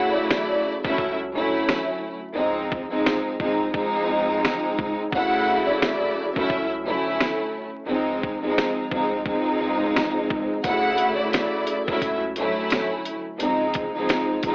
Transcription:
Already playing: string section D2 C#3 F#3 A3 E4, violin section F#5
0.12 violin section D5
0.31 violin section D5, snare
0.83 analog synth bass C#2, string section F#3 A3 C#4 E4, violin section E5, kick
0.98 kick
1.34 string section D2 F#3 A3 C#4 E4
1.53 analog synth bass B1
1.69 snare
2.34 string section C#2 F3 G#3 C4 D#4, analog synth bass C#2
2.72 kick
2.89 string section C#2 F3 G#3 C4 D#4
3.06 snare
3.39 string section C#2 F3 G#3 C4 D#4, kick
3.60 analog synth bass C2
3.72 string section C#2 F3 G#3 C4 D#4, kick
3.94 analog synth bass C#2
4.09 analog synth bass C#2
4.45 snare
4.79 analog synth bass C#2, kick
5.12 string section D2 C#3 F#3 A3 E4, analog synth bass D2, violin section F#5, kick
5.67 violin section D5
5.82 violin section D5, snare
6.35 analog synth bass C#2, string section F#3 A3 C#4 E4, violin section E5, kick
6.50 kick
6.85 string section D2 F#3 A3 C#4 E4
7.04 analog synth bass B1
7.20 snare
7.85 string section C#2 F3 G#3 C4 D#4, analog synth bass C#2
8.23 kick
8.41 string section C#2 F3 G#3 C4 D#4
8.58 snare
8.90 string section C#2 F3 G#3 C4 D#4, kick
9.11 analog synth bass C2
9.23 string section C#2 F3 G#3 C4 D#4, kick
9.46 analog synth bass C#2
9.61 analog synth bass C#2
9.96 snare
10.30 analog synth bass C#2, kick
10.64 string section D2 C#3 F#3 A3 E4, analog synth bass D2, violin section F#5, kick, closed hi-hat
10.98 closed hi-hat
11.15 violin section D5
11.33 violin section D5, snare, closed hi-hat
11.67 closed hi-hat
11.87 analog synth bass C#2, string section F#3 A3 C#4 E4, violin section E5, kick
12.02 kick, closed hi-hat
12.36 string section D2 F#3 A3 C#4 E4, closed hi-hat
12.56 analog synth bass B1
12.70 snare, closed hi-hat
13.05 closed hi-hat
13.37 string section C#2 F3 G#3 C4 D#4, analog synth bass C#2, closed hi-hat
13.74 kick, closed hi-hat
13.93 string section C#2 F3 G#3 C4 D#4
14.09 snare, closed hi-hat
14.42 string section C#2 F3 G#3 C4 D#4, kick, closed hi-hat

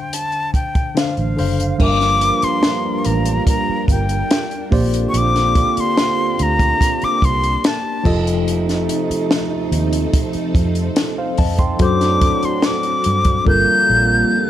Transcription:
Already playing: tine electric piano D3 D4 C5 F5, flute G5
0.13 flute A5, closed hi-hat
0.32 closed hi-hat
0.54 flute G5, kick, closed hi-hat
0.75 kick, closed hi-hat
0.95 tine electric piano D3 D4 C5 F5, flute F5, snare, closed hi-hat
1.17 fingered electric bass A1, flute F5, closed hi-hat
1.36 fingered electric bass F#1, tine electric piano D3 D4 C5 F5, open hi-hat
1.60 closed hi-hat
1.78 fingered electric bass G1, trombone section G2 F3 A#3, tine electric piano G3 D4 A#4 E5, string machine G3 D4 F4 A#4, flute D6, kick, crash
1.88 tine electric piano F5
2.01 snare, closed hi-hat
2.21 closed hi-hat
2.42 flute C6, muted fingered electric bass stroke, closed hi-hat
2.63 snare, closed hi-hat
2.99 flute C6
3.05 fingered electric bass A1, flute A#5, closed hi-hat
3.26 closed hi-hat
3.47 flute A#5, kick, closed hi-hat
3.69 muted fingered electric bass stroke
3.88 fingered electric bass G1, flute G5, kick, closed hi-hat
4.09 closed hi-hat
4.31 snare, closed hi-hat
4.51 closed hi-hat
4.71 fingered electric bass A#1, trombone section D3 C4 F4, tine electric piano A#3 G4 C5 D5, string machine A#3 G4, kick, open hi-hat
4.94 closed hi-hat
5.09 flute C#6
5.14 fingered electric bass A#1, flute D6, closed hi-hat
5.36 snare, closed hi-hat
5.55 kick, closed hi-hat
5.77 flute C6, muted fingered electric bass stroke, closed hi-hat
5.98 snare, closed hi-hat
6.39 fingered electric bass D2, flute A#5, closed hi-hat
6.59 kick, closed hi-hat
6.81 kick, closed hi-hat
7.02 flute D6, muted fingered electric bass stroke, closed hi-hat
7.22 fingered electric bass C2, flute C6, kick, closed hi-hat
7.44 closed hi-hat
7.64 flute A5, snare, closed hi-hat
8.04 fingered electric bass F1, trombone section C3 A3 D#4, tine electric piano F3 F4 A4 D#5, string machine F3 C4 D#4 A4, kick, crash
8.27 closed hi-hat
8.48 closed hi-hat
8.69 snare, closed hi-hat
8.89 closed hi-hat
9.10 muted fingered electric bass stroke, closed hi-hat
9.31 snare, closed hi-hat
9.72 fingered electric bass D#2, closed hi-hat
9.93 closed hi-hat
10.14 kick, closed hi-hat
10.33 muted fingered electric bass stroke, closed hi-hat
10.55 fingered electric bass F2, kick, closed hi-hat
10.75 closed hi-hat
10.96 snare, closed hi-hat
11.18 tine electric piano C5 F5
11.38 fingered electric bass F2, tine electric piano D#5 A5, kick, open hi-hat
11.59 tine electric piano G5 C6, kick, closed hi-hat
11.78 fingered electric bass F#2, trombone section A2 F#3 D4, tine electric piano F#3 F#4 A4 C5, string machine D4 F#4, kick, closed hi-hat
11.83 flute D6
12.01 snare, closed hi-hat
12.22 kick, closed hi-hat
12.43 flute C6, muted fingered electric bass stroke, closed hi-hat
12.62 flute D6, snare, closed hi-hat
12.83 closed hi-hat
13.04 fingered electric bass G2, closed hi-hat
13.25 kick, closed hi-hat
13.45 fingered electric bass G1, trombone section F2 D3 A#3, tine electric piano G3 F4 A4 A#4, string machine G3 A#3 F4 A5, flute G6, kick
13.69 muted fingered electric bass stroke
13.90 fingered electric bass A#1

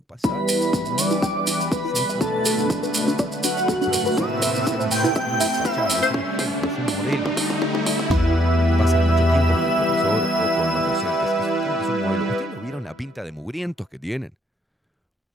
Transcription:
0.24 sub bass E2, analog synth pad E3 G3 B4, supersaw synth G3 E4 B4, synth arpeggio sound E4, analog synth lead B4, digital synth lead B5, kick, riser, maracas
0.48 synth arpeggio sound B4, open hi-hat, maracas
0.61 maracas
0.73 synth arpeggio sound E4, kick, maracas
0.85 synth arpeggio sound E5, maracas
0.98 supersaw synth G3 E4 B4, analog synth lead D5, digital synth lead D6, open hi-hat, maracas
1.10 synth arpeggio sound E4, maracas
1.22 synth arpeggio sound G5, kick, maracas
1.47 synth arpeggio sound E4, open hi-hat, maracas
1.61 maracas
1.72 analog synth lead B4, digital synth lead B5, kick, maracas
1.85 synth arpeggio sound E4
1.95 open hi-hat, maracas
2.09 synth arpeggio sound E5, maracas
2.21 sub bass B1, supersaw synth B2 A3 D4 B4, analog synth pad D3 A3, synth arpeggio sound D4, analog synth lead A4, digital synth lead A5, kick, maracas
2.45 synth arpeggio sound A4, open hi-hat, maracas
2.58 maracas
2.70 synth arpeggio sound D4, kick, maracas
2.83 synth arpeggio sound B4, maracas
2.94 supersaw synth B2 A3 D4 B4, open hi-hat, maracas
3.08 synth arpeggio sound D4, maracas
3.19 synth arpeggio sound D5, kick, maracas
3.32 maracas
3.43 synth arpeggio sound D4, analog synth lead F#4, digital synth lead F#5, open hi-hat, maracas
3.57 maracas
3.68 synth arpeggio sound A4, kick, maracas
3.81 synth arpeggio sound D4, maracas
3.93 open hi-hat, maracas
4.06 synth arpeggio sound B4, maracas
4.17 sub bass A1, supersaw synth A2 A3 C4 B4, analog synth pad C3, synth arpeggio sound E4, analog synth lead E5, digital synth lead E6, kick, maracas
4.42 synth arpeggio sound B4, open hi-hat, maracas
4.55 maracas
4.67 synth arpeggio sound E4, kick, maracas
4.80 synth arpeggio sound C5, maracas
4.91 supersaw synth A2 A3 C4 B4, analog synth lead G5, digital synth lead G6, open hi-hat, maracas
5.04 synth arpeggio sound E4, maracas
5.15 synth arpeggio sound E5, kick, maracas
5.40 synth arpeggio sound E4, open hi-hat, maracas
5.54 maracas
5.65 synth arpeggio sound B4, analog synth lead E5, digital synth lead E6, kick, maracas
5.78 synth arpeggio sound E4
5.90 open hi-hat, maracas
6.03 synth arpeggio sound C5, maracas
6.14 sub bass D2, analog synth pad D3 G3, kick
6.39 kick, open hi-hat
6.63 kick
6.88 kick, open hi-hat
7.13 kick
7.26 kick
7.37 kick, open hi-hat
7.50 kick
7.62 kick
7.75 kick
7.86 kick, open hi-hat
7.99 kick
8.11 sub bass E2, analog synth pad E3 B3 G4 E5 B5, supersaw synth G3 E4 B4, synth arpeggio sound E4, analog synth lead E5, digital synth lead E6, kick, snare

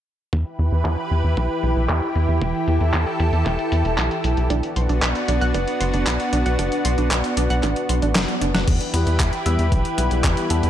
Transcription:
0.33 analog synth bass E2, analog synth pad E3 E4 G4 B4, kick, closed hi-hat
0.46 closed hi-hat
0.59 analog synth bass E2, closed hi-hat
0.72 analog synth bass E2, closed hi-hat
0.85 analog synth bass E2, kick, clap
0.98 closed hi-hat
1.11 analog synth bass E2, closed hi-hat
1.24 analog synth bass E2, closed hi-hat
1.37 analog synth bass B1, kick, closed hi-hat
1.50 closed hi-hat
1.63 analog synth bass B1, closed hi-hat
1.76 analog synth bass B1, closed hi-hat
1.89 analog synth bass E2, kick, clap, closed hi-hat
2.02 closed hi-hat
2.15 analog synth bass E2, closed hi-hat
2.29 analog synth bass E2, closed hi-hat
2.42 analog synth bass E1, analog synth pad A4, kick, closed hi-hat
2.55 closed hi-hat
2.68 analog synth bass E2, closed hi-hat
2.81 analog synth bass E2, closed hi-hat
2.94 analog synth bass E2, kick, clap, closed hi-hat
3.07 closed hi-hat
3.20 analog synth bass E2, closed hi-hat
3.33 analog synth bass E2, closed hi-hat
3.46 analog synth bass E1, kick, clap, closed hi-hat
3.59 closed hi-hat
3.72 analog synth bass E2, closed hi-hat
3.85 analog synth bass E1, closed hi-hat
3.98 analog synth bass B1, kick, clap, closed hi-hat
4.11 closed hi-hat
4.24 analog synth bass B1, closed hi-hat
4.37 analog synth bass B1, closed hi-hat
4.50 analog synth bass B1, analog synth pad B3 D4 F#4, synth arpeggio sound D4, kick, closed hi-hat
4.63 closed hi-hat
4.76 analog synth bass B1, synth arpeggio sound C6, closed hi-hat
4.89 analog synth bass B1, synth arpeggio sound D4, closed hi-hat
5.02 analog synth bass B1, synth arpeggio sound B5, kick, clap, closed hi-hat
5.15 closed hi-hat
5.28 analog synth bass B1, synth arpeggio sound D4, closed hi-hat
5.41 analog synth bass B1, synth arpeggio sound F#5, closed hi-hat
5.54 analog synth bass F#1, synth arpeggio sound D4, kick, closed hi-hat
5.68 closed hi-hat
5.81 analog synth bass F#1, synth arpeggio sound C6, closed hi-hat
5.94 analog synth bass F#1, synth arpeggio sound D4, closed hi-hat
6.07 analog synth bass B1, synth arpeggio sound B5, kick, clap, closed hi-hat
6.20 closed hi-hat
6.33 analog synth bass B1, synth arpeggio sound D4, closed hi-hat
6.46 analog synth bass B1, synth arpeggio sound F#5, closed hi-hat
6.59 analog synth bass F#1, synth arpeggio sound D4, kick, closed hi-hat
6.72 closed hi-hat
6.85 analog synth bass B1, synth arpeggio sound C6, closed hi-hat
6.98 analog synth bass B1, synth arpeggio sound D4, closed hi-hat
7.11 analog synth bass B1, synth arpeggio sound B5, kick, clap, closed hi-hat
7.24 closed hi-hat
7.37 analog synth bass B1, synth arpeggio sound D4, closed hi-hat
7.50 analog synth bass B1, synth arpeggio sound F#5, closed hi-hat
7.63 analog synth bass A1, synth arpeggio sound D4, kick, clap, closed hi-hat
7.76 closed hi-hat
7.89 analog synth bass B1, synth arpeggio sound C6, closed hi-hat
8.02 analog synth bass A1, synth arpeggio sound D4, closed hi-hat
8.15 analog synth bass F#1, synth arpeggio sound B5, kick, snare, clap, closed hi-hat
8.28 closed hi-hat
8.41 analog synth bass F#1, synth arpeggio sound D4, closed hi-hat
8.55 analog synth bass F#1, synth arpeggio sound F#5, snare, closed hi-hat
8.68 analog synth bass E2, analog synth pad E3 E4 G4 B4, kick, closed hi-hat, crash
8.81 closed hi-hat
8.94 analog synth bass E2, tine electric piano G3 B3 E4 B4, closed hi-hat
9.07 analog synth bass E2, closed hi-hat
9.20 analog synth bass E2, kick, clap, closed hi-hat
9.33 closed hi-hat
9.46 analog synth bass E2, tine electric piano G3 B3 E4 E5, closed hi-hat
9.59 analog synth bass E2, closed hi-hat
9.72 analog synth bass B1, kick, closed hi-hat
9.85 closed hi-hat
9.98 analog synth bass B1, tine electric piano G3 B3 E4 B4, closed hi-hat
10.11 analog synth bass B1, closed hi-hat
10.24 analog synth bass E2, kick, clap, closed hi-hat
10.37 closed hi-hat
10.50 analog synth bass E2, tine electric piano G3 B3 E4 A4, closed hi-hat
10.63 analog synth bass E2, closed hi-hat

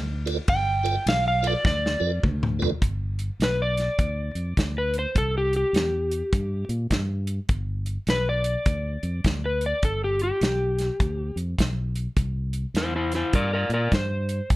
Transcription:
Already playing: fingered electric bass D2
0.26 tonewheel organ F4 A4 B4 D5, ride
0.48 fingered electric bass G1, electric slide guitar G5, kick, ride
0.83 tonewheel organ F4 A4 B4 D5, ride
1.06 fingered electric bass B1, electric slide guitar F5, snare, ride
1.28 electric slide guitar F5
1.42 tonewheel organ F4 A4 B4 D5, ride
1.47 electric slide guitar D5
1.64 fingered electric bass D2, electric slide guitar D5, kick, snare
1.86 snare
2.00 fingered electric bass F2, tonewheel organ F4 A4 B4 D5
2.23 fingered electric bass D2, kick, mid tom
2.43 mid tom
2.59 tonewheel organ F4 A4 B4 D5, floor tom
2.81 fingered electric bass G1, kick, closed hi-hat
3.19 closed hi-hat
3.40 fingered electric bass B1, electric slide guitar B4, snare, closed hi-hat
3.62 electric slide guitar D5
3.77 snare, closed hi-hat
3.98 fingered electric bass D2, kick, closed hi-hat
4.35 fingered electric bass F2, closed hi-hat
4.57 fingered electric bass D2, kick, snare, closed hi-hat
4.78 electric slide guitar B4
4.94 closed hi-hat
4.99 electric slide guitar C5
5.15 fingered electric bass C2, electric slide guitar A4, kick, closed hi-hat
5.38 electric slide guitar G4
5.53 electric slide guitar G4, closed hi-hat
5.73 fingered electric bass E2, snare, closed hi-hat
6.11 closed hi-hat
6.33 fingered electric bass G2, kick, closed hi-hat
6.69 fingered electric bass A#2, closed hi-hat
6.90 fingered electric bass G2, kick, snare, closed hi-hat
7.27 closed hi-hat
7.49 fingered electric bass G1, kick, closed hi-hat
7.86 closed hi-hat
8.07 fingered electric bass B1, electric slide guitar B4, snare, closed hi-hat
8.29 electric slide guitar D5
8.44 closed hi-hat
8.66 fingered electric bass D2, kick, closed hi-hat
9.03 fingered electric bass F2, closed hi-hat
9.24 fingered electric bass D2, kick, snare, closed hi-hat
9.46 electric slide guitar B4
9.61 closed hi-hat
9.66 electric slide guitar D5
9.82 fingered electric bass G1, electric slide guitar A4, kick, closed hi-hat
10.04 electric slide guitar G4
10.19 closed hi-hat
10.23 electric slide guitar G4
10.41 fingered electric bass B1, snare, closed hi-hat
10.78 snare, closed hi-hat
11.00 fingered electric bass D2, kick, closed hi-hat
11.36 fingered electric bass F2, closed hi-hat
11.59 fingered electric bass B1, kick, snare, closed hi-hat
11.96 closed hi-hat
12.16 fingered electric bass C2, kick, closed hi-hat
12.53 closed hi-hat
12.74 fingered electric bass E2, electric slide guitar E4 C5, snare, closed hi-hat
12.96 electric slide guitar E4 C5
13.12 electric slide guitar E4, snare, closed hi-hat
13.16 electric slide guitar C5
13.33 fingered electric bass G2, electric slide guitar A#4 D5, kick, closed hi-hat
13.54 electric slide guitar A#4 D5
13.69 fingered electric bass A#2, closed hi-hat
13.74 electric slide guitar A#4 D5
13.92 fingered electric bass G2, electric slide guitar C5, kick, snare, closed hi-hat
14.29 closed hi-hat
14.50 fingered electric bass C2, kick, closed hi-hat

